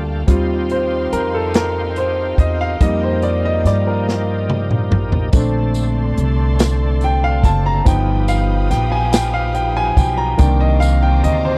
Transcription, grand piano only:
0, 0, Header, 1, 2, 480
1, 0, Start_track
1, 0, Key_signature, -2, "major"
1, 0, Tempo, 843052
1, 159, Time_signature, 6, 3, 24, 8
1, 6588, End_track
2, 0, Start_track
2, 0, Title_t, "Grand piano"
2, 0, Program_c, 0, 0
2, 0, Control_c, 0, 64, 127
2, 0, Note_on_c, 0, 57, 42
2, 0, Note_on_c, 0, 58, 38
2, 0, Note_on_c, 0, 65, 46
2, 155, Note_on_c, 0, 55, 51
2, 161, Note_on_c, 0, 60, 46
2, 163, Note_off_c, 0, 65, 0
2, 163, Note_on_c, 0, 65, 60
2, 167, Control_c, 0, 64, 0
2, 168, Note_off_c, 0, 57, 0
2, 170, Note_off_c, 0, 58, 0
2, 277, Control_c, 0, 64, 127
2, 407, Note_on_c, 0, 72, 72
2, 476, Note_off_c, 0, 55, 0
2, 479, Note_off_c, 0, 60, 0
2, 480, Note_off_c, 0, 65, 0
2, 627, Note_off_c, 0, 72, 0
2, 642, Note_on_c, 0, 70, 74
2, 764, Note_off_c, 0, 70, 0
2, 765, Note_on_c, 0, 69, 67
2, 886, Note_off_c, 0, 69, 0
2, 888, Note_on_c, 0, 70, 78
2, 1125, Note_on_c, 0, 72, 78
2, 1131, Note_off_c, 0, 70, 0
2, 1346, Note_off_c, 0, 72, 0
2, 1360, Note_on_c, 0, 75, 86
2, 1471, Note_off_c, 0, 75, 0
2, 1485, Note_on_c, 0, 77, 86
2, 1597, Note_on_c, 0, 55, 55
2, 1598, Note_on_c, 0, 58, 48
2, 1601, Note_on_c, 0, 63, 56
2, 1601, Note_on_c, 0, 75, 92
2, 1606, Note_off_c, 0, 77, 0
2, 1607, Control_c, 0, 64, 0
2, 1692, Control_c, 0, 64, 127
2, 1724, Note_off_c, 0, 75, 0
2, 1727, Note_on_c, 0, 72, 76
2, 1841, Note_on_c, 0, 74, 85
2, 1847, Note_off_c, 0, 72, 0
2, 1964, Note_off_c, 0, 74, 0
2, 1966, Note_on_c, 0, 75, 79
2, 2074, Note_off_c, 0, 75, 0
2, 2089, Note_on_c, 0, 74, 75
2, 2117, Note_off_c, 0, 74, 0
2, 2205, Note_on_c, 0, 70, 65
2, 2295, Note_off_c, 0, 55, 0
2, 2296, Note_off_c, 0, 58, 0
2, 2298, Note_off_c, 0, 63, 0
2, 2659, Note_off_c, 0, 70, 0
2, 3035, Note_on_c, 0, 57, 52
2, 3039, Note_on_c, 0, 60, 52
2, 3042, Note_on_c, 0, 62, 55
2, 3046, Control_c, 0, 64, 0
2, 3155, Control_c, 0, 64, 127
2, 3357, Note_off_c, 0, 57, 0
2, 3358, Note_off_c, 0, 60, 0
2, 3360, Note_off_c, 0, 62, 0
2, 4009, Note_on_c, 0, 79, 90
2, 4121, Note_on_c, 0, 77, 87
2, 4128, Note_off_c, 0, 79, 0
2, 4241, Note_on_c, 0, 81, 98
2, 4244, Note_off_c, 0, 77, 0
2, 4352, Note_off_c, 0, 81, 0
2, 4361, Note_on_c, 0, 82, 92
2, 4466, Note_on_c, 0, 53, 56
2, 4470, Note_on_c, 0, 59, 51
2, 4476, Note_on_c, 0, 63, 62
2, 4481, Note_on_c, 0, 79, 99
2, 4484, Note_off_c, 0, 82, 0
2, 4488, Control_c, 0, 64, 0
2, 4590, Control_c, 0, 64, 127
2, 4717, Note_on_c, 0, 77, 91
2, 4728, Note_off_c, 0, 79, 0
2, 4957, Note_on_c, 0, 79, 81
2, 4966, Note_off_c, 0, 77, 0
2, 5070, Note_off_c, 0, 79, 0
2, 5077, Note_on_c, 0, 80, 82
2, 5190, Note_off_c, 0, 80, 0
2, 5196, Note_on_c, 0, 79, 87
2, 5316, Note_on_c, 0, 77, 84
2, 5322, Note_off_c, 0, 79, 0
2, 5429, Note_off_c, 0, 77, 0
2, 5435, Note_on_c, 0, 79, 87
2, 5561, Note_off_c, 0, 79, 0
2, 5561, Note_on_c, 0, 80, 93
2, 5672, Note_off_c, 0, 80, 0
2, 5677, Note_on_c, 0, 79, 92
2, 5706, Note_off_c, 0, 79, 0
2, 5793, Note_on_c, 0, 82, 87
2, 5890, Note_off_c, 0, 53, 0
2, 5892, Note_off_c, 0, 59, 0
2, 5895, Note_off_c, 0, 63, 0
2, 5906, Note_on_c, 0, 51, 54
2, 5910, Note_on_c, 0, 58, 51
2, 5913, Note_on_c, 0, 62, 63
2, 5915, Note_on_c, 0, 79, 97
2, 5920, Note_off_c, 0, 82, 0
2, 5927, Control_c, 0, 64, 0
2, 6014, Control_c, 0, 64, 127
2, 6029, Note_off_c, 0, 79, 0
2, 6038, Note_on_c, 0, 75, 83
2, 6150, Note_on_c, 0, 77, 85
2, 6162, Note_off_c, 0, 75, 0
2, 6232, Note_off_c, 0, 51, 0
2, 6234, Note_off_c, 0, 58, 0
2, 6235, Note_off_c, 0, 62, 0
2, 6278, Note_on_c, 0, 79, 89
2, 6279, Note_off_c, 0, 77, 0
2, 6397, Note_on_c, 0, 75, 84
2, 6403, Note_off_c, 0, 79, 0
2, 6519, Note_on_c, 0, 72, 79
2, 6522, Note_off_c, 0, 75, 0
2, 6588, Note_off_c, 0, 72, 0
2, 6588, End_track
0, 0, End_of_file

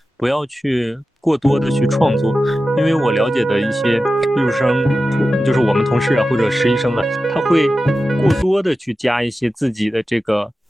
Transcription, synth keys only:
0, 0, Header, 1, 2, 480
1, 0, Start_track
1, 0, Key_signature, 4, "minor"
1, 0, Tempo, 425532
1, 1686, Time_signature, 4, 2, 24, 8
1, 9500, End_track
2, 0, Start_track
2, 0, Title_t, "Synth keys"
2, 0, Program_c, 0, 88
2, 1685, Note_on_c, 0, 71, 95
2, 2136, Note_off_c, 0, 71, 0
2, 2165, Note_on_c, 0, 73, 76
2, 2384, Note_off_c, 0, 73, 0
2, 2407, Note_on_c, 0, 71, 80
2, 2625, Note_off_c, 0, 71, 0
2, 2645, Note_on_c, 0, 68, 77
2, 2984, Note_off_c, 0, 68, 0
2, 3007, Note_on_c, 0, 71, 69
2, 3116, Note_off_c, 0, 71, 0
2, 3125, Note_on_c, 0, 73, 81
2, 3344, Note_off_c, 0, 73, 0
2, 3365, Note_on_c, 0, 71, 74
2, 3584, Note_off_c, 0, 71, 0
2, 3604, Note_on_c, 0, 71, 94
2, 4056, Note_off_c, 0, 71, 0
2, 4085, Note_on_c, 0, 73, 80
2, 4304, Note_off_c, 0, 73, 0
2, 4326, Note_on_c, 0, 71, 76
2, 4545, Note_off_c, 0, 71, 0
2, 4566, Note_on_c, 0, 68, 80
2, 4904, Note_off_c, 0, 68, 0
2, 4926, Note_on_c, 0, 71, 70
2, 5035, Note_off_c, 0, 71, 0
2, 5049, Note_on_c, 0, 73, 73
2, 5266, Note_off_c, 0, 73, 0
2, 5286, Note_on_c, 0, 71, 84
2, 5504, Note_off_c, 0, 71, 0
2, 5526, Note_on_c, 0, 71, 99
2, 5977, Note_off_c, 0, 71, 0
2, 6007, Note_on_c, 0, 73, 76
2, 6225, Note_off_c, 0, 73, 0
2, 6242, Note_on_c, 0, 71, 82
2, 6462, Note_off_c, 0, 71, 0
2, 6484, Note_on_c, 0, 68, 81
2, 6823, Note_off_c, 0, 68, 0
2, 6845, Note_on_c, 0, 71, 74
2, 6954, Note_off_c, 0, 71, 0
2, 6964, Note_on_c, 0, 73, 84
2, 7183, Note_off_c, 0, 73, 0
2, 7204, Note_on_c, 0, 71, 79
2, 7423, Note_off_c, 0, 71, 0
2, 7443, Note_on_c, 0, 71, 90
2, 7896, Note_off_c, 0, 71, 0
2, 7923, Note_on_c, 0, 73, 84
2, 8143, Note_off_c, 0, 73, 0
2, 8164, Note_on_c, 0, 71, 72
2, 8383, Note_off_c, 0, 71, 0
2, 8404, Note_on_c, 0, 68, 80
2, 8743, Note_off_c, 0, 68, 0
2, 8766, Note_on_c, 0, 71, 69
2, 8875, Note_off_c, 0, 71, 0
2, 8885, Note_on_c, 0, 73, 76
2, 9104, Note_off_c, 0, 73, 0
2, 9127, Note_on_c, 0, 71, 81
2, 9345, Note_off_c, 0, 71, 0
2, 9364, Note_on_c, 0, 71, 100
2, 9500, Note_off_c, 0, 71, 0
2, 9500, End_track
0, 0, End_of_file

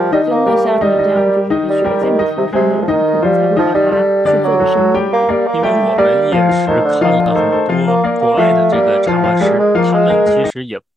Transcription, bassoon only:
0, 0, Header, 1, 2, 480
1, 0, Start_track
1, 0, Tempo, 343840
1, 1374, Time_signature, 4, 2, 24, 8
1, 14661, End_track
2, 0, Start_track
2, 0, Title_t, "Bassoon"
2, 0, Program_c, 0, 70
2, 0, Note_on_c, 0, 53, 100
2, 152, Note_off_c, 0, 53, 0
2, 188, Note_on_c, 0, 55, 86
2, 292, Note_off_c, 0, 55, 0
2, 434, Note_on_c, 0, 58, 97
2, 907, Note_on_c, 0, 57, 93
2, 928, Note_off_c, 0, 58, 0
2, 1150, Note_on_c, 0, 55, 108
2, 1171, Note_off_c, 0, 57, 0
2, 1967, Note_off_c, 0, 55, 0
2, 2360, Note_on_c, 0, 55, 87
2, 2840, Note_on_c, 0, 51, 79
2, 2861, Note_off_c, 0, 55, 0
2, 3189, Note_off_c, 0, 51, 0
2, 3317, Note_on_c, 0, 48, 81
2, 3420, Note_off_c, 0, 48, 0
2, 3561, Note_on_c, 0, 48, 93
2, 3906, Note_off_c, 0, 48, 0
2, 3938, Note_on_c, 0, 53, 62
2, 4036, Note_on_c, 0, 51, 93
2, 4057, Note_off_c, 0, 53, 0
2, 4521, Note_on_c, 0, 55, 101
2, 4542, Note_off_c, 0, 51, 0
2, 4989, Note_off_c, 0, 55, 0
2, 5003, Note_on_c, 0, 53, 93
2, 5215, Note_off_c, 0, 53, 0
2, 5233, Note_on_c, 0, 55, 104
2, 5450, Note_off_c, 0, 55, 0
2, 5465, Note_on_c, 0, 55, 95
2, 5908, Note_off_c, 0, 55, 0
2, 5956, Note_on_c, 0, 55, 89
2, 6198, Note_on_c, 0, 54, 100
2, 6219, Note_off_c, 0, 55, 0
2, 6908, Note_off_c, 0, 54, 0
2, 7157, Note_on_c, 0, 58, 96
2, 7402, Note_on_c, 0, 55, 83
2, 7423, Note_off_c, 0, 58, 0
2, 7632, Note_on_c, 0, 58, 97
2, 7652, Note_off_c, 0, 55, 0
2, 7864, Note_off_c, 0, 58, 0
2, 7877, Note_on_c, 0, 57, 90
2, 8314, Note_off_c, 0, 57, 0
2, 8349, Note_on_c, 0, 55, 100
2, 8835, Note_on_c, 0, 53, 87
2, 8856, Note_off_c, 0, 55, 0
2, 9305, Note_off_c, 0, 53, 0
2, 9315, Note_on_c, 0, 51, 81
2, 9529, Note_off_c, 0, 51, 0
2, 9555, Note_on_c, 0, 50, 91
2, 9801, Note_on_c, 0, 51, 84
2, 9822, Note_off_c, 0, 50, 0
2, 10028, Note_off_c, 0, 51, 0
2, 10042, Note_on_c, 0, 51, 83
2, 10698, Note_off_c, 0, 51, 0
2, 10989, Note_on_c, 0, 58, 96
2, 11205, Note_off_c, 0, 58, 0
2, 11467, Note_on_c, 0, 58, 89
2, 11683, Note_off_c, 0, 58, 0
2, 11702, Note_on_c, 0, 57, 99
2, 12181, Note_on_c, 0, 55, 105
2, 12202, Note_off_c, 0, 57, 0
2, 12655, Note_off_c, 0, 55, 0
2, 12676, Note_on_c, 0, 53, 83
2, 13110, Note_off_c, 0, 53, 0
2, 13144, Note_on_c, 0, 55, 86
2, 13360, Note_off_c, 0, 55, 0
2, 13389, Note_on_c, 0, 56, 87
2, 13603, Note_off_c, 0, 56, 0
2, 13633, Note_on_c, 0, 58, 78
2, 13844, Note_off_c, 0, 58, 0
2, 13872, Note_on_c, 0, 56, 82
2, 14529, Note_off_c, 0, 56, 0
2, 14661, End_track
0, 0, End_of_file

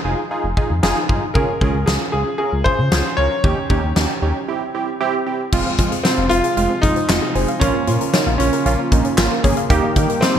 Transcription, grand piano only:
0, 0, Header, 1, 2, 480
1, 0, Start_track
1, 0, Key_signature, -4, "minor"
1, 0, Tempo, 521739
1, 1245, Time_signature, 4, 2, 24, 8
1, 9555, End_track
2, 0, Start_track
2, 0, Title_t, "Grand piano"
2, 0, Program_c, 0, 0
2, 1232, Note_on_c, 0, 70, 83
2, 1712, Note_on_c, 0, 68, 78
2, 1733, Note_off_c, 0, 70, 0
2, 1767, Note_off_c, 0, 68, 0
2, 1952, Note_on_c, 0, 68, 84
2, 2177, Note_off_c, 0, 68, 0
2, 2191, Note_on_c, 0, 68, 87
2, 2432, Note_on_c, 0, 72, 101
2, 2445, Note_off_c, 0, 68, 0
2, 2914, Note_on_c, 0, 73, 108
2, 2933, Note_off_c, 0, 72, 0
2, 3366, Note_off_c, 0, 73, 0
2, 5552, Note_on_c, 0, 60, 93
2, 5781, Note_off_c, 0, 60, 0
2, 5791, Note_on_c, 0, 65, 122
2, 6244, Note_off_c, 0, 65, 0
2, 6271, Note_on_c, 0, 63, 106
2, 6988, Note_on_c, 0, 61, 94
2, 7020, Note_off_c, 0, 63, 0
2, 7695, Note_off_c, 0, 61, 0
2, 7709, Note_on_c, 0, 61, 85
2, 8640, Note_off_c, 0, 61, 0
2, 9392, Note_on_c, 0, 60, 101
2, 9555, Note_off_c, 0, 60, 0
2, 9555, End_track
0, 0, End_of_file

